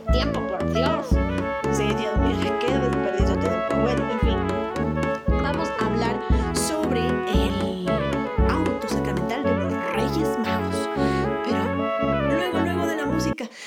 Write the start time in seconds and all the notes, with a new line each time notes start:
0.07 A1 E5, davul low
0.23 D5
0.32 A3 C#4 C#5, davul high
0.57 E2 D5, davul high
0.74 E5, davul high
0.86 A3 C#4, davul high
1.00 davul high
1.11 F#2 A3 C#4 C#5, davul low
1.16 A4
1.25 D5
1.30 B4
1.38 A3 C#4 A4 C#5, davul high
1.63 C#2 A3 C#4 F#4 A4, davul high
1.77 E4 G#4
1.89 A3 C#4 F#4 A4, davul high
2.05 davul high
2.15 F#2 A3 C#4 A4, davul low
2.21 F#4
2.31 E4 G#4
2.42 A3 C#4 G#4, davul high
2.47 E4
2.68 C#2 A3 C#4 F#4, davul high
2.73 C#4
2.93 A3 C#4, davul high
3.09 davul high
3.20 F#2 A3 C#4 F#4 A4, davul low
3.34 A4 C#5
3.44 C#4 E5, davul high
3.49 A3 C#5
3.70 C#2 C#4 E5, davul high
3.75 A3 C#5
3.86 D5
3.91 B4
3.97 A3 C#4 A4 C#5, davul high
4.10 B4, davul high
4.18 G#4
4.22 F#2 A3 C#4 A4, davul low
4.30 F#4
4.36 G#4, davul high
4.43 E4
4.49 C#4, davul high
4.53 A3
4.63 A4, davul high
4.70 F#4
4.75 D#2 A3 C#4 C#5, davul high
4.83 A4 C#5
4.94 A4 C#5
5.01 C#4 A4, davul high
5.06 A3
5.18 davul high
5.25 E2 B3 C#5, davul low
5.30 G#3 G#4
5.43 D5
5.47 B4
5.52 G#3 B3 C#5, davul high
5.57 A4
5.77 B1 B3 A4
5.81 G#3 E4, davul high
5.91 G#4
5.96 E4
6.05 G#3 B3 F#4 A4, davul high
6.20 davul high
6.29 E2 G#3 B3 E4 A4, davul low
6.35 E4 A4
6.41 F#4 G#4
6.47 E4
6.54 G#3 B3 G#4, davul high
6.59 E4
6.73 G#4
6.79 G#3 E4
6.83 E2 B3 F#4, davul high
7.08 G#3 B3, davul high
7.23 davul high
7.33 F#2 A3 C#4 A4, davul low
7.37 F#4
7.49 A4 C#5
7.58 A3 C#4, davul high
7.86 C#2 A3 C#4 C#5 E5, davul high
7.98 B4 D5
8.11 A3 C#4 A4 C#5, davul high
8.25 G#4 B4, davul high
8.37 F#2 A3 C#4 F#4 A4, davul low
8.43 E4 A4
8.49 F#4 B4
8.54 G#4, davul high
8.63 A3 C#4, davul high
8.79 A4 C#5
8.88 C#2 A3 C#4 F#4 B4, davul high
9.07 davul high
9.16 A3 C#4 F#4 A4, davul high
9.42 F#2 A3 C#4 A4 C#5
9.57 B4 D5
9.63 C#5 E5
9.68 A3 C#4 A4 C#5
9.94 C#2 A3 C#4 F#4 A4
10.09 E4 G#4
10.19 A3 C#4 F#4 A4
10.44 F#2 A3 C#4 F#4 A4
10.59 E4 G#4
10.69 A3 C#4 E4 G#4
10.96 C#2 A3 C#4 F#4
11.22 A3 C#4 E4 G#4
11.47 F#2 A3 C#4 F#4
11.52 A4
11.64 A4 C#5
11.74 A3 C#4 C#5
11.80 E5
11.99 C#2 A3 C#4 C#5
12.07 E5
12.13 B4
12.20 D5
12.25 A3 C#4 A4
12.30 C#5
12.41 G#4
12.45 B4
12.52 F#2 A3 C#4 F#4
12.58 A4
12.68 E4
12.73 G#4
12.79 A3 C#4
12.94 F#4 A4
13.05 B1 A3 C#4 A4
13.10 C#5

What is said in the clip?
tiempo, por Dios. Sí, Dios mío, qué desperdicio de tiempo. Bueno, en fin, vamos a hablar sobre el auto sacramental de los Reyes Magos. Pero luego, luego de la música,